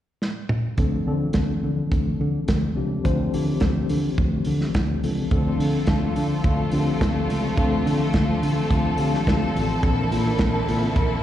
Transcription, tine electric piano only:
0.77 0.99 F3 medium
0.77 1.00 C4 medium
0.77 1.00 D4 medium
0.77 1.00 A4 medium
1.06 1.13 E3 medium
1.06 1.93 C4 medium
1.06 1.93 D4 medium
1.06 1.93 A4 medium
1.13 1.96 F3 medium
2.76 2.98 F3 medium
2.76 2.98 C4 medium
2.76 2.98 D4 medium
2.76 2.98 G4 medium
3.03 3.26 F3 medium
3.03 3.26 C4 medium
3.03 3.26 D4 medium
3.03 3.27 C5 medium
3.33 3.40 E3 medium
3.33 4.19 C4 medium
3.33 4.20 D4 medium
3.33 4.20 G4 medium
3.40 4.23 F3 medium
5.03 5.24 F3 medium
5.03 5.25 C4 medium
5.03 5.25 D4 medium
5.03 5.25 A4 medium
5.32 6.17 F3 medium
5.32 6.17 C4 medium
5.32 6.18 D4 medium
5.32 6.18 A4 medium
6.73 7.37 F3 medium
6.73 7.37 C4 medium
6.73 7.37 D4 medium
6.73 6.80 G4 medium
6.80 7.41 A4 medium
7.57 7.64 E3 medium
7.57 8.43 C4 medium
7.57 8.43 D4 medium
7.57 8.43 A4 medium
7.63 8.46 F3 medium
8.98 9.63 F3 medium
8.98 9.63 C4 medium
8.98 9.63 D4 medium
8.98 9.63 G4 medium
9.81 10.68 E3 medium
9.81 10.68 C4 medium
9.81 10.68 D4 medium
9.81 10.69 A4 medium

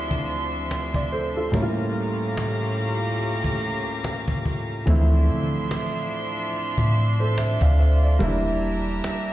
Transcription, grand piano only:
0.00 1.49 D2 medium
0.00 1.49 F3 medium
0.00 1.50 A3 medium
0.00 1.50 C4 medium
0.00 0.71 E4 medium
0.00 1.55 G4 medium
0.00 1.56 A#4 medium
0.95 1.11 D5 medium
1.12 1.35 A4 medium
1.12 1.35 C5 medium
1.36 1.61 F4 medium
1.36 1.76 A4 medium
1.52 4.82 A2 medium
1.52 4.83 G3 medium
1.52 4.83 A#3 medium
1.52 4.84 C#4 medium
1.56 1.62 E4 medium
1.62 4.87 F4 medium
4.86 4.94 E3 medium
4.86 7.33 A3 medium
4.86 7.34 C4 medium
4.90 7.35 F3 medium
4.90 7.34 E4 medium
7.20 7.37 A4 soft
7.20 7.36 C5 medium
7.38 7.61 C5 medium
7.38 7.60 E5 medium
7.62 7.78 D5 medium
7.62 7.78 F5 medium
7.79 8.02 C5 medium
7.79 8.02 E5 medium
8.04 8.43 D5 medium
8.19 9.32 G3 medium
8.19 9.32 A#3 medium
8.19 9.32 D4 medium
8.19 9.32 E4 medium

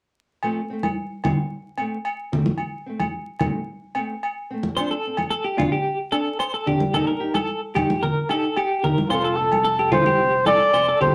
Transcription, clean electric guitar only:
4.77 4.90 C5 medium
4.91 5.16 A4 medium
5.30 5.44 A4 medium
5.44 5.57 G4 medium
5.58 5.71 F4 medium
5.72 5.98 G4 medium
6.12 6.38 A4 medium
6.40 6.53 C5 medium
6.54 6.66 A4 medium
6.67 6.93 G4 medium
6.94 7.07 A4 medium
7.07 7.33 A#4 medium
7.35 7.61 A4 medium
7.75 8.01 G4 medium
8.03 8.28 A#4 medium
8.31 8.56 A4 medium
8.57 8.83 G4 medium
8.84 9.09 A#4 medium
9.10 9.23 C5 medium
9.24 9.50 A4 medium
9.65 9.78 A4 medium
9.79 9.91 G4 medium
9.92 10.05 F4 medium
10.06 10.32 G4 medium
10.46 10.72 A4 medium
10.74 10.86 C5 medium
10.88 11.00 A4 medium
11.01 11.15 G4 medium

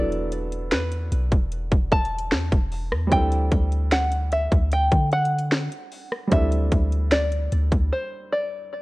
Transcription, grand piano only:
0.00 3.06 F#3 medium
0.00 3.07 B3 medium
0.00 3.08 D4 medium
0.00 3.09 E4 medium
0.00 3.10 A4 medium
3.07 6.26 G3 medium
3.07 6.27 C4 medium
3.12 6.28 D4 medium
3.12 6.29 E4 medium
3.16 6.30 A4 medium
6.28 8.81 G3 medium
6.28 8.81 C4 medium
6.32 8.81 D4 medium
6.32 8.81 E4 medium
6.36 8.81 A4 medium

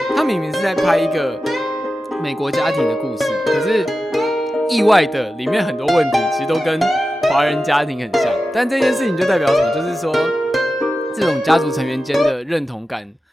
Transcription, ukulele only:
0.00 0.10 G#4 medium
0.09 0.77 D#4 medium
0.09 0.75 G4 medium
0.09 0.77 G#4 medium
0.76 1.18 D#4 medium
0.76 1.17 G4 medium
0.76 1.17 G#4 medium
0.76 1.16 C5 medium
1.17 1.42 D#4 soft
1.17 1.43 G#4 soft
1.17 1.44 C5 medium
1.43 1.84 D#4 medium
1.43 1.84 G4 medium
1.43 1.84 G#4 medium
1.43 1.83 C5 medium
1.84 2.10 D#4 soft
1.84 2.10 G#4 soft
1.84 2.11 C5 medium
2.11 2.78 D#4 medium
2.11 2.77 G4 medium
2.11 2.77 G#4 medium
2.77 3.46 D#4 medium
2.77 3.45 G#4 medium
2.77 3.46 A#4 medium
2.77 3.47 D#5 medium
3.46 3.86 D#4 medium
3.46 3.85 G#4 medium
3.46 3.86 A#4 medium
3.46 3.84 D#5 medium
3.85 4.11 D#4 soft
3.85 4.12 G#4 soft
3.85 4.12 D#5 soft
4.12 4.53 D#4 medium
4.12 4.53 G4 medium
4.12 4.53 A#4 medium
4.12 4.52 D#5 medium
4.54 4.77 D#4 soft
4.54 4.78 A#4 soft
4.54 4.78 D#5 soft
4.78 5.46 D#4 medium
4.78 5.45 G4 medium
4.78 5.46 A#4 medium
4.78 5.47 D#5 medium
5.46 6.12 F4 medium
5.46 6.13 G#4 medium
5.46 6.11 C5 medium
5.46 6.12 D#5 medium
6.12 6.53 F4 medium
6.12 6.53 G#4 medium
6.12 6.53 C5 medium
6.12 6.52 D#5 medium
6.53 6.80 F4 soft
6.53 6.80 G#4 soft
6.53 6.79 D#5 soft
6.81 7.21 F4 medium
6.81 7.21 G#4 medium
6.81 7.21 C5 medium
6.81 7.20 D#5 medium
7.21 7.47 F4 soft
7.21 7.47 G#4 soft
7.21 7.47 D#5 soft
7.47 8.14 F4 medium
7.47 8.14 G#4 medium
7.47 8.13 C5 medium
7.47 8.15 D#5 medium
8.13 8.79 F4 medium
8.13 8.80 G#4 medium
8.13 8.79 A#4 medium
8.13 9.21 C#5 medium
8.80 9.21 F4 medium
8.80 9.21 G#4 medium
8.80 9.21 A#4 medium
9.21 9.47 F4 soft
9.21 9.47 G#4 soft
9.21 9.47 C#5 soft
9.47 9.88 F4 medium
9.47 9.88 G#4 medium
9.47 9.88 A#4 medium
9.47 9.86 C#5 medium
9.87 10.13 F4 soft
9.87 10.13 G#4 soft
9.87 10.14 C#5 medium
10.14 10.80 F4 medium
10.14 10.81 G#4 medium
10.14 10.80 A#4 medium
10.80 11.48 D#4 medium
10.80 11.48 G4 medium
10.80 11.47 A#4 medium
11.48 11.89 D#4 medium
11.48 11.89 G4 medium
11.48 11.89 A#4 medium
11.48 11.87 C#5 medium
11.89 12.14 D#4 soft
11.89 12.15 G4 soft
11.89 12.15 C#5 soft
12.14 12.34 D#4 medium
12.14 12.34 G4 medium
12.14 12.34 A#4 medium
12.14 12.34 C#5 medium

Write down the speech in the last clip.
他明明是在拍一个美国家庭的故事，可是意外的里面很多问题其实都跟华人家庭很像。但这件事情就代表什么？就是说，这种家族成员间的认同感，